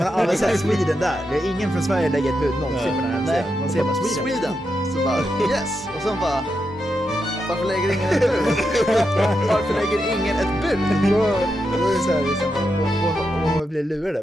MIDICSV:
0, 0, Header, 1, 8, 480
1, 0, Start_track
1, 0, Key_signature, 1, "major"
1, 0, Tempo, 611621
1, 286, Time_signature, 4, 2, 24, 8
1, 6042, Tempo, 606061
1, 10713, End_track
2, 0, Start_track
2, 0, Title_t, "Violin section"
2, 0, Program_c, 0, 48
2, 38, Note_on_c, 0, 69, 65
2, 278, Note_on_c, 0, 79, 113
2, 283, Note_off_c, 0, 69, 0
2, 506, Note_off_c, 0, 79, 0
2, 521, Note_on_c, 0, 78, 101
2, 758, Note_on_c, 0, 76, 107
2, 765, Note_off_c, 0, 78, 0
2, 997, Note_on_c, 0, 78, 96
2, 998, Note_off_c, 0, 76, 0
2, 1242, Note_off_c, 0, 78, 0
2, 1244, Note_on_c, 0, 79, 90
2, 1484, Note_on_c, 0, 81, 102
2, 1485, Note_off_c, 0, 79, 0
2, 1722, Note_on_c, 0, 83, 95
2, 1725, Note_off_c, 0, 81, 0
2, 1960, Note_off_c, 0, 83, 0
2, 1964, Note_on_c, 0, 84, 106
2, 2085, Note_off_c, 0, 84, 0
2, 2088, Note_on_c, 0, 83, 101
2, 2196, Note_on_c, 0, 81, 120
2, 2205, Note_off_c, 0, 83, 0
2, 2435, Note_off_c, 0, 81, 0
2, 2435, Note_on_c, 0, 79, 94
2, 2675, Note_off_c, 0, 79, 0
2, 2678, Note_on_c, 0, 81, 104
2, 2922, Note_off_c, 0, 81, 0
2, 2925, Note_on_c, 0, 83, 110
2, 3161, Note_off_c, 0, 83, 0
2, 3162, Note_on_c, 0, 84, 104
2, 3397, Note_on_c, 0, 81, 106
2, 3404, Note_off_c, 0, 84, 0
2, 3641, Note_off_c, 0, 81, 0
2, 3643, Note_on_c, 0, 83, 109
2, 3879, Note_off_c, 0, 83, 0
2, 3885, Note_on_c, 0, 84, 107
2, 4003, Note_off_c, 0, 84, 0
2, 4004, Note_on_c, 0, 86, 104
2, 4124, Note_off_c, 0, 86, 0
2, 4128, Note_on_c, 0, 83, 120
2, 4359, Note_on_c, 0, 81, 106
2, 4366, Note_off_c, 0, 83, 0
2, 4601, Note_off_c, 0, 81, 0
2, 4603, Note_on_c, 0, 79, 111
2, 4841, Note_on_c, 0, 81, 104
2, 4843, Note_off_c, 0, 79, 0
2, 5080, Note_on_c, 0, 83, 97
2, 5082, Note_off_c, 0, 81, 0
2, 5321, Note_off_c, 0, 83, 0
2, 5325, Note_on_c, 0, 84, 112
2, 5387, Note_off_c, 0, 84, 0
2, 5565, Note_on_c, 0, 86, 120
2, 5681, Note_off_c, 0, 86, 0
2, 5689, Note_on_c, 0, 90, 113
2, 5803, Note_off_c, 0, 90, 0
2, 5803, Note_on_c, 0, 87, 109
2, 5916, Note_on_c, 0, 84, 106
2, 5920, Note_off_c, 0, 87, 0
2, 6039, Note_off_c, 0, 84, 0
2, 6045, Note_on_c, 0, 83, 126
2, 6279, Note_off_c, 0, 83, 0
2, 6288, Note_on_c, 0, 81, 102
2, 6352, Note_off_c, 0, 81, 0
2, 6520, Note_on_c, 0, 83, 117
2, 6638, Note_off_c, 0, 83, 0
2, 6640, Note_on_c, 0, 86, 119
2, 6754, Note_on_c, 0, 84, 119
2, 6758, Note_off_c, 0, 86, 0
2, 6994, Note_on_c, 0, 86, 119
2, 6997, Note_off_c, 0, 84, 0
2, 7231, Note_on_c, 0, 83, 111
2, 7237, Note_off_c, 0, 86, 0
2, 7475, Note_off_c, 0, 83, 0
2, 7481, Note_on_c, 0, 84, 124
2, 7715, Note_on_c, 0, 86, 127
2, 7720, Note_off_c, 0, 84, 0
2, 7835, Note_off_c, 0, 86, 0
2, 7841, Note_on_c, 0, 88, 121
2, 7958, Note_off_c, 0, 88, 0
2, 7959, Note_on_c, 0, 81, 127
2, 8200, Note_off_c, 0, 81, 0
2, 8203, Note_on_c, 0, 79, 114
2, 8436, Note_on_c, 0, 78, 127
2, 8442, Note_off_c, 0, 79, 0
2, 8675, Note_off_c, 0, 78, 0
2, 8678, Note_on_c, 0, 79, 114
2, 8798, Note_off_c, 0, 79, 0
2, 8804, Note_on_c, 0, 83, 108
2, 8921, Note_off_c, 0, 83, 0
2, 8926, Note_on_c, 0, 81, 112
2, 9160, Note_off_c, 0, 81, 0
2, 9162, Note_on_c, 0, 83, 119
2, 9397, Note_off_c, 0, 83, 0
2, 9399, Note_on_c, 0, 84, 127
2, 9641, Note_off_c, 0, 84, 0
2, 9643, Note_on_c, 0, 86, 127
2, 9760, Note_on_c, 0, 84, 117
2, 9762, Note_off_c, 0, 86, 0
2, 9809, Note_off_c, 0, 84, 0
2, 9881, Note_on_c, 0, 83, 127
2, 9944, Note_off_c, 0, 83, 0
2, 10123, Note_on_c, 0, 81, 118
2, 10356, Note_off_c, 0, 81, 0
2, 10357, Note_on_c, 0, 79, 120
2, 10421, Note_off_c, 0, 79, 0
2, 10597, Note_on_c, 0, 81, 122
2, 10713, Note_off_c, 0, 81, 0
2, 10713, End_track
3, 0, Start_track
3, 0, Title_t, "Violin"
3, 0, Program_c, 1, 40
3, 284, Note_on_c, 1, 67, 85
3, 509, Note_off_c, 1, 67, 0
3, 525, Note_on_c, 1, 66, 81
3, 760, Note_off_c, 1, 66, 0
3, 764, Note_on_c, 1, 64, 87
3, 1011, Note_on_c, 1, 66, 84
3, 1023, Note_off_c, 1, 64, 0
3, 1247, Note_on_c, 1, 67, 79
3, 1259, Note_off_c, 1, 66, 0
3, 1487, Note_off_c, 1, 67, 0
3, 1494, Note_on_c, 1, 69, 87
3, 1726, Note_off_c, 1, 69, 0
3, 1730, Note_on_c, 1, 71, 91
3, 1977, Note_on_c, 1, 72, 85
3, 1989, Note_off_c, 1, 71, 0
3, 2092, Note_off_c, 1, 72, 0
3, 2097, Note_on_c, 1, 71, 84
3, 2209, Note_off_c, 1, 71, 0
3, 2216, Note_on_c, 1, 69, 81
3, 2456, Note_on_c, 1, 67, 82
3, 2468, Note_off_c, 1, 69, 0
3, 2691, Note_off_c, 1, 67, 0
3, 2696, Note_on_c, 1, 69, 87
3, 2759, Note_off_c, 1, 69, 0
3, 2933, Note_on_c, 1, 71, 84
3, 3175, Note_on_c, 1, 72, 92
3, 3187, Note_off_c, 1, 71, 0
3, 3410, Note_on_c, 1, 69, 83
3, 3422, Note_off_c, 1, 72, 0
3, 3647, Note_off_c, 1, 69, 0
3, 3657, Note_on_c, 1, 71, 86
3, 3720, Note_off_c, 1, 71, 0
3, 3889, Note_on_c, 1, 72, 105
3, 4005, Note_off_c, 1, 72, 0
3, 4012, Note_on_c, 1, 74, 96
3, 4126, Note_off_c, 1, 74, 0
3, 4130, Note_on_c, 1, 71, 89
3, 4362, Note_off_c, 1, 71, 0
3, 4371, Note_on_c, 1, 69, 97
3, 4607, Note_on_c, 1, 67, 98
3, 4619, Note_off_c, 1, 69, 0
3, 4842, Note_off_c, 1, 67, 0
3, 4847, Note_on_c, 1, 69, 93
3, 5080, Note_off_c, 1, 69, 0
3, 5089, Note_on_c, 1, 71, 90
3, 5152, Note_off_c, 1, 71, 0
3, 5327, Note_on_c, 1, 72, 101
3, 5557, Note_off_c, 1, 72, 0
3, 5562, Note_on_c, 1, 74, 107
3, 5677, Note_off_c, 1, 74, 0
3, 5682, Note_on_c, 1, 78, 91
3, 5800, Note_off_c, 1, 78, 0
3, 5803, Note_on_c, 1, 75, 102
3, 5851, Note_off_c, 1, 75, 0
3, 5923, Note_on_c, 1, 72, 84
3, 6038, Note_off_c, 1, 72, 0
3, 6043, Note_on_c, 1, 71, 94
3, 6284, Note_on_c, 1, 69, 99
3, 6296, Note_off_c, 1, 71, 0
3, 6517, Note_off_c, 1, 69, 0
3, 6522, Note_on_c, 1, 71, 104
3, 6570, Note_off_c, 1, 71, 0
3, 6642, Note_on_c, 1, 74, 98
3, 6689, Note_off_c, 1, 74, 0
3, 6767, Note_on_c, 1, 72, 95
3, 7012, Note_on_c, 1, 74, 107
3, 7024, Note_off_c, 1, 72, 0
3, 7244, Note_on_c, 1, 71, 107
3, 7256, Note_off_c, 1, 74, 0
3, 7484, Note_on_c, 1, 72, 101
3, 7496, Note_off_c, 1, 71, 0
3, 7720, Note_on_c, 1, 74, 102
3, 7732, Note_off_c, 1, 72, 0
3, 7837, Note_off_c, 1, 74, 0
3, 7842, Note_on_c, 1, 76, 108
3, 7958, Note_on_c, 1, 69, 119
3, 7970, Note_off_c, 1, 76, 0
3, 8200, Note_on_c, 1, 67, 97
3, 8212, Note_off_c, 1, 69, 0
3, 8439, Note_off_c, 1, 67, 0
3, 8443, Note_on_c, 1, 66, 107
3, 8688, Note_on_c, 1, 67, 108
3, 8700, Note_off_c, 1, 66, 0
3, 8805, Note_off_c, 1, 67, 0
3, 8814, Note_on_c, 1, 71, 97
3, 8928, Note_on_c, 1, 69, 107
3, 8940, Note_off_c, 1, 71, 0
3, 9169, Note_on_c, 1, 71, 120
3, 9180, Note_off_c, 1, 69, 0
3, 9410, Note_on_c, 1, 72, 106
3, 9422, Note_off_c, 1, 71, 0
3, 9645, Note_off_c, 1, 72, 0
3, 9649, Note_on_c, 1, 74, 120
3, 9696, Note_off_c, 1, 74, 0
3, 9762, Note_on_c, 1, 72, 110
3, 9810, Note_off_c, 1, 72, 0
3, 9884, Note_on_c, 1, 71, 113
3, 9948, Note_off_c, 1, 71, 0
3, 10121, Note_on_c, 1, 69, 104
3, 10360, Note_on_c, 1, 67, 110
3, 10372, Note_off_c, 1, 69, 0
3, 10593, Note_off_c, 1, 67, 0
3, 10598, Note_on_c, 1, 69, 96
3, 10661, Note_off_c, 1, 69, 0
3, 10713, End_track
4, 0, Start_track
4, 0, Title_t, "Violin section"
4, 0, Program_c, 2, 48
4, 295, Note_on_c, 2, 67, 81
4, 358, Note_off_c, 2, 67, 0
4, 543, Note_on_c, 2, 66, 82
4, 769, Note_on_c, 2, 64, 86
4, 771, Note_off_c, 2, 66, 0
4, 1004, Note_on_c, 2, 66, 86
4, 1008, Note_off_c, 2, 64, 0
4, 1245, Note_off_c, 2, 66, 0
4, 1247, Note_on_c, 2, 67, 82
4, 1482, Note_off_c, 2, 67, 0
4, 1486, Note_on_c, 2, 69, 78
4, 1722, Note_on_c, 2, 71, 89
4, 1727, Note_off_c, 2, 69, 0
4, 1785, Note_off_c, 2, 71, 0
4, 1959, Note_on_c, 2, 72, 83
4, 2073, Note_on_c, 2, 71, 86
4, 2080, Note_off_c, 2, 72, 0
4, 2199, Note_off_c, 2, 71, 0
4, 2199, Note_on_c, 2, 69, 91
4, 2435, Note_on_c, 2, 67, 84
4, 2437, Note_off_c, 2, 69, 0
4, 2673, Note_on_c, 2, 69, 93
4, 2675, Note_off_c, 2, 67, 0
4, 2915, Note_on_c, 2, 71, 88
4, 2919, Note_off_c, 2, 69, 0
4, 3149, Note_on_c, 2, 72, 100
4, 3156, Note_off_c, 2, 71, 0
4, 3390, Note_on_c, 2, 69, 94
4, 3392, Note_off_c, 2, 72, 0
4, 3629, Note_on_c, 2, 71, 91
4, 3638, Note_off_c, 2, 69, 0
4, 3872, Note_off_c, 2, 71, 0
4, 3878, Note_on_c, 2, 72, 87
4, 3999, Note_off_c, 2, 72, 0
4, 4005, Note_on_c, 2, 74, 94
4, 4111, Note_on_c, 2, 71, 86
4, 4125, Note_off_c, 2, 74, 0
4, 4174, Note_off_c, 2, 71, 0
4, 4348, Note_on_c, 2, 69, 95
4, 4591, Note_off_c, 2, 69, 0
4, 4594, Note_on_c, 2, 67, 97
4, 4834, Note_off_c, 2, 67, 0
4, 4836, Note_on_c, 2, 69, 99
4, 5078, Note_on_c, 2, 71, 93
4, 5079, Note_off_c, 2, 69, 0
4, 5141, Note_off_c, 2, 71, 0
4, 5320, Note_on_c, 2, 72, 96
4, 5556, Note_off_c, 2, 72, 0
4, 5570, Note_on_c, 2, 74, 97
4, 5686, Note_off_c, 2, 74, 0
4, 5692, Note_on_c, 2, 78, 100
4, 5805, Note_off_c, 2, 78, 0
4, 5811, Note_on_c, 2, 75, 89
4, 5926, Note_off_c, 2, 75, 0
4, 5930, Note_on_c, 2, 72, 89
4, 6046, Note_off_c, 2, 72, 0
4, 6048, Note_on_c, 2, 71, 99
4, 6285, Note_off_c, 2, 71, 0
4, 6285, Note_on_c, 2, 69, 99
4, 6523, Note_off_c, 2, 69, 0
4, 6529, Note_on_c, 2, 71, 103
4, 6643, Note_off_c, 2, 71, 0
4, 6647, Note_on_c, 2, 74, 107
4, 6763, Note_off_c, 2, 74, 0
4, 6771, Note_on_c, 2, 72, 102
4, 7000, Note_off_c, 2, 72, 0
4, 7004, Note_on_c, 2, 74, 102
4, 7242, Note_off_c, 2, 74, 0
4, 7246, Note_on_c, 2, 71, 91
4, 7478, Note_on_c, 2, 72, 100
4, 7483, Note_off_c, 2, 71, 0
4, 7541, Note_off_c, 2, 72, 0
4, 7720, Note_on_c, 2, 74, 97
4, 7768, Note_off_c, 2, 74, 0
4, 7842, Note_on_c, 2, 76, 93
4, 7958, Note_off_c, 2, 76, 0
4, 7963, Note_on_c, 2, 69, 105
4, 8201, Note_off_c, 2, 69, 0
4, 8209, Note_on_c, 2, 67, 84
4, 8441, Note_off_c, 2, 67, 0
4, 8453, Note_on_c, 2, 66, 98
4, 8682, Note_on_c, 2, 67, 109
4, 8683, Note_off_c, 2, 66, 0
4, 8730, Note_off_c, 2, 67, 0
4, 8811, Note_on_c, 2, 71, 117
4, 8924, Note_off_c, 2, 71, 0
4, 8924, Note_on_c, 2, 69, 106
4, 8987, Note_off_c, 2, 69, 0
4, 9177, Note_on_c, 2, 71, 98
4, 9405, Note_off_c, 2, 71, 0
4, 9410, Note_on_c, 2, 72, 105
4, 9641, Note_off_c, 2, 72, 0
4, 9644, Note_on_c, 2, 74, 109
4, 9763, Note_off_c, 2, 74, 0
4, 9779, Note_on_c, 2, 72, 103
4, 9884, Note_on_c, 2, 71, 117
4, 9890, Note_off_c, 2, 72, 0
4, 10117, Note_on_c, 2, 69, 100
4, 10122, Note_off_c, 2, 71, 0
4, 10358, Note_off_c, 2, 69, 0
4, 10361, Note_on_c, 2, 67, 109
4, 10424, Note_off_c, 2, 67, 0
4, 10603, Note_on_c, 2, 69, 101
4, 10666, Note_off_c, 2, 69, 0
4, 10713, End_track
5, 0, Start_track
5, 0, Title_t, "Viola section"
5, 0, Program_c, 3, 48
5, 37, Note_on_c, 3, 57, 56
5, 283, Note_off_c, 3, 57, 0
5, 288, Note_on_c, 3, 59, 84
5, 1217, Note_off_c, 3, 59, 0
5, 1250, Note_on_c, 3, 60, 82
5, 2189, Note_off_c, 3, 60, 0
5, 2204, Note_on_c, 3, 60, 79
5, 2675, Note_off_c, 3, 60, 0
5, 2691, Note_on_c, 3, 60, 81
5, 3159, Note_off_c, 3, 60, 0
5, 3167, Note_on_c, 3, 60, 85
5, 4106, Note_off_c, 3, 60, 0
5, 4130, Note_on_c, 3, 62, 81
5, 4595, Note_off_c, 3, 62, 0
5, 4604, Note_on_c, 3, 62, 89
5, 5074, Note_off_c, 3, 62, 0
5, 5086, Note_on_c, 3, 63, 84
5, 6043, Note_off_c, 3, 63, 0
5, 6043, Note_on_c, 3, 62, 95
5, 6509, Note_off_c, 3, 62, 0
5, 6518, Note_on_c, 3, 62, 90
5, 6989, Note_off_c, 3, 62, 0
5, 7004, Note_on_c, 3, 62, 99
5, 7942, Note_off_c, 3, 62, 0
5, 7963, Note_on_c, 3, 62, 106
5, 8905, Note_off_c, 3, 62, 0
5, 8929, Note_on_c, 3, 60, 95
5, 9396, Note_off_c, 3, 60, 0
5, 9406, Note_on_c, 3, 60, 90
5, 9874, Note_off_c, 3, 60, 0
5, 9884, Note_on_c, 3, 64, 96
5, 10352, Note_off_c, 3, 64, 0
5, 10364, Note_on_c, 3, 64, 90
5, 10713, Note_off_c, 3, 64, 0
5, 10713, End_track
6, 0, Start_track
6, 0, Title_t, "Harpsichord"
6, 0, Program_c, 4, 6
6, 0, Note_on_c, 4, 57, 40
6, 0, Note_on_c, 4, 62, 42
6, 0, Note_on_c, 4, 66, 37
6, 49, Note_on_c, 4, 50, 38
6, 240, Note_off_c, 4, 57, 0
6, 244, Note_off_c, 4, 62, 0
6, 251, Note_off_c, 4, 66, 0
6, 261, Note_on_c, 4, 59, 62
6, 265, Note_off_c, 4, 50, 0
6, 272, Note_on_c, 4, 62, 57
6, 287, Note_on_c, 4, 67, 56
6, 296, Note_on_c, 4, 43, 65
6, 742, Note_off_c, 4, 43, 0
6, 776, Note_on_c, 4, 47, 72
6, 1206, Note_off_c, 4, 59, 0
6, 1211, Note_off_c, 4, 62, 0
6, 1214, Note_on_c, 4, 60, 55
6, 1219, Note_off_c, 4, 67, 0
6, 1220, Note_off_c, 4, 47, 0
6, 1225, Note_on_c, 4, 64, 55
6, 1237, Note_on_c, 4, 69, 49
6, 1248, Note_on_c, 4, 43, 61
6, 1696, Note_off_c, 4, 43, 0
6, 1734, Note_on_c, 4, 48, 62
6, 2161, Note_off_c, 4, 60, 0
6, 2166, Note_off_c, 4, 64, 0
6, 2172, Note_off_c, 4, 69, 0
6, 2172, Note_on_c, 4, 60, 60
6, 2178, Note_off_c, 4, 48, 0
6, 2184, Note_on_c, 4, 62, 62
6, 2196, Note_on_c, 4, 69, 60
6, 2207, Note_on_c, 4, 42, 66
6, 2653, Note_off_c, 4, 60, 0
6, 2655, Note_off_c, 4, 42, 0
6, 2688, Note_on_c, 4, 43, 66
6, 3136, Note_off_c, 4, 43, 0
6, 3166, Note_on_c, 4, 45, 65
6, 3614, Note_off_c, 4, 45, 0
6, 3645, Note_on_c, 4, 42, 64
6, 4082, Note_off_c, 4, 62, 0
6, 4088, Note_off_c, 4, 69, 0
6, 4093, Note_off_c, 4, 42, 0
6, 4094, Note_on_c, 4, 59, 68
6, 4109, Note_on_c, 4, 62, 66
6, 4119, Note_on_c, 4, 67, 63
6, 4130, Note_on_c, 4, 43, 66
6, 4575, Note_off_c, 4, 43, 0
6, 4606, Note_on_c, 4, 47, 73
6, 5039, Note_off_c, 4, 59, 0
6, 5046, Note_off_c, 4, 62, 0
6, 5049, Note_on_c, 4, 57, 58
6, 5052, Note_off_c, 4, 67, 0
6, 5053, Note_off_c, 4, 47, 0
6, 5060, Note_on_c, 4, 63, 63
6, 5072, Note_on_c, 4, 69, 58
6, 5085, Note_on_c, 4, 42, 64
6, 5532, Note_off_c, 4, 42, 0
6, 5565, Note_on_c, 4, 45, 73
6, 5995, Note_off_c, 4, 57, 0
6, 6001, Note_off_c, 4, 63, 0
6, 6007, Note_off_c, 4, 69, 0
6, 6008, Note_on_c, 4, 59, 64
6, 6011, Note_off_c, 4, 45, 0
6, 6019, Note_on_c, 4, 62, 65
6, 6033, Note_on_c, 4, 67, 59
6, 6041, Note_on_c, 4, 43, 66
6, 6489, Note_off_c, 4, 43, 0
6, 6525, Note_on_c, 4, 50, 81
6, 6970, Note_off_c, 4, 50, 0
6, 7005, Note_on_c, 4, 55, 75
6, 7451, Note_off_c, 4, 55, 0
6, 7483, Note_on_c, 4, 50, 77
6, 7911, Note_off_c, 4, 59, 0
6, 7916, Note_off_c, 4, 62, 0
6, 7923, Note_off_c, 4, 67, 0
6, 7930, Note_off_c, 4, 50, 0
6, 7930, Note_on_c, 4, 59, 65
6, 7944, Note_on_c, 4, 62, 70
6, 7955, Note_on_c, 4, 67, 75
6, 7967, Note_on_c, 4, 47, 77
6, 8413, Note_off_c, 4, 47, 0
6, 8441, Note_on_c, 4, 43, 85
6, 8878, Note_off_c, 4, 59, 0
6, 8886, Note_off_c, 4, 62, 0
6, 8888, Note_on_c, 4, 60, 61
6, 8891, Note_off_c, 4, 43, 0
6, 8891, Note_off_c, 4, 67, 0
6, 8897, Note_on_c, 4, 66, 64
6, 8923, Note_on_c, 4, 45, 77
6, 9371, Note_off_c, 4, 45, 0
6, 9401, Note_on_c, 4, 42, 78
6, 9836, Note_off_c, 4, 60, 0
6, 9840, Note_off_c, 4, 66, 0
6, 9850, Note_off_c, 4, 42, 0
6, 9850, Note_on_c, 4, 59, 67
6, 9860, Note_on_c, 4, 64, 74
6, 9872, Note_on_c, 4, 67, 69
6, 9884, Note_on_c, 4, 43, 86
6, 10330, Note_off_c, 4, 43, 0
6, 10360, Note_on_c, 4, 40, 81
6, 10713, Note_off_c, 4, 40, 0
6, 10713, Note_off_c, 4, 59, 0
6, 10713, Note_off_c, 4, 64, 0
6, 10713, Note_off_c, 4, 67, 0
6, 10713, End_track
7, 0, Start_track
7, 0, Title_t, "Cello section"
7, 0, Program_c, 5, 48
7, 47, Note_on_c, 5, 50, 49
7, 110, Note_off_c, 5, 50, 0
7, 286, Note_on_c, 5, 43, 81
7, 737, Note_off_c, 5, 43, 0
7, 769, Note_on_c, 5, 47, 85
7, 1238, Note_off_c, 5, 47, 0
7, 1249, Note_on_c, 5, 43, 76
7, 1728, Note_off_c, 5, 43, 0
7, 1729, Note_on_c, 5, 48, 80
7, 2198, Note_off_c, 5, 48, 0
7, 2210, Note_on_c, 5, 42, 81
7, 2678, Note_off_c, 5, 42, 0
7, 2687, Note_on_c, 5, 43, 87
7, 3165, Note_on_c, 5, 45, 78
7, 3167, Note_off_c, 5, 43, 0
7, 3635, Note_off_c, 5, 45, 0
7, 3642, Note_on_c, 5, 42, 77
7, 4114, Note_off_c, 5, 42, 0
7, 4122, Note_on_c, 5, 43, 89
7, 4601, Note_on_c, 5, 47, 97
7, 4602, Note_off_c, 5, 43, 0
7, 5072, Note_off_c, 5, 47, 0
7, 5081, Note_on_c, 5, 42, 87
7, 5552, Note_off_c, 5, 42, 0
7, 5557, Note_on_c, 5, 45, 84
7, 6038, Note_off_c, 5, 45, 0
7, 6040, Note_on_c, 5, 43, 97
7, 6520, Note_off_c, 5, 43, 0
7, 6520, Note_on_c, 5, 50, 95
7, 6989, Note_off_c, 5, 50, 0
7, 7000, Note_on_c, 5, 55, 95
7, 7470, Note_off_c, 5, 55, 0
7, 7481, Note_on_c, 5, 50, 96
7, 7951, Note_off_c, 5, 50, 0
7, 7963, Note_on_c, 5, 47, 97
7, 8433, Note_off_c, 5, 47, 0
7, 8449, Note_on_c, 5, 43, 108
7, 8917, Note_off_c, 5, 43, 0
7, 8925, Note_on_c, 5, 45, 104
7, 9394, Note_off_c, 5, 45, 0
7, 9405, Note_on_c, 5, 42, 98
7, 9874, Note_off_c, 5, 42, 0
7, 9882, Note_on_c, 5, 43, 101
7, 10351, Note_off_c, 5, 43, 0
7, 10362, Note_on_c, 5, 40, 106
7, 10713, Note_off_c, 5, 40, 0
7, 10713, End_track
8, 0, Start_track
8, 0, Title_t, "Double bass section"
8, 0, Program_c, 6, 48
8, 42, Note_on_c, 6, 38, 55
8, 104, Note_off_c, 6, 38, 0
8, 287, Note_on_c, 6, 31, 85
8, 737, Note_off_c, 6, 31, 0
8, 765, Note_on_c, 6, 35, 78
8, 1236, Note_off_c, 6, 35, 0
8, 1246, Note_on_c, 6, 31, 79
8, 1726, Note_off_c, 6, 31, 0
8, 1727, Note_on_c, 6, 36, 73
8, 2197, Note_off_c, 6, 36, 0
8, 2203, Note_on_c, 6, 30, 85
8, 2674, Note_off_c, 6, 30, 0
8, 2687, Note_on_c, 6, 31, 76
8, 3162, Note_on_c, 6, 33, 81
8, 3167, Note_off_c, 6, 31, 0
8, 3634, Note_off_c, 6, 33, 0
8, 3643, Note_on_c, 6, 30, 77
8, 4114, Note_off_c, 6, 30, 0
8, 4117, Note_on_c, 6, 31, 84
8, 4596, Note_on_c, 6, 35, 90
8, 4600, Note_off_c, 6, 31, 0
8, 5070, Note_off_c, 6, 35, 0
8, 5079, Note_on_c, 6, 30, 83
8, 5551, Note_off_c, 6, 30, 0
8, 5556, Note_on_c, 6, 33, 91
8, 6037, Note_on_c, 6, 31, 98
8, 6038, Note_off_c, 6, 33, 0
8, 6513, Note_on_c, 6, 38, 84
8, 6519, Note_off_c, 6, 31, 0
8, 6986, Note_off_c, 6, 38, 0
8, 6997, Note_on_c, 6, 43, 97
8, 7469, Note_off_c, 6, 43, 0
8, 7479, Note_on_c, 6, 38, 89
8, 7949, Note_off_c, 6, 38, 0
8, 7959, Note_on_c, 6, 35, 105
8, 8431, Note_off_c, 6, 35, 0
8, 8437, Note_on_c, 6, 31, 98
8, 8911, Note_off_c, 6, 31, 0
8, 8920, Note_on_c, 6, 33, 93
8, 9391, Note_off_c, 6, 33, 0
8, 9400, Note_on_c, 6, 30, 94
8, 9871, Note_off_c, 6, 30, 0
8, 9879, Note_on_c, 6, 31, 91
8, 10349, Note_off_c, 6, 31, 0
8, 10356, Note_on_c, 6, 28, 97
8, 10713, Note_off_c, 6, 28, 0
8, 10713, End_track
0, 0, End_of_file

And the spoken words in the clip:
Har aldrig sett Sweden där. Det är ingen från Sverige lägger ett bud någonsin Nej. på den här hemsidan. Man ser bara Sweden. Sweden. Så bara yes, och sen bara varför lägger ingen ett bud? Varför lägger ingen ett bud? Vad- Då är det så här, liksom, vad, vad, vad, har vi blivit lurade?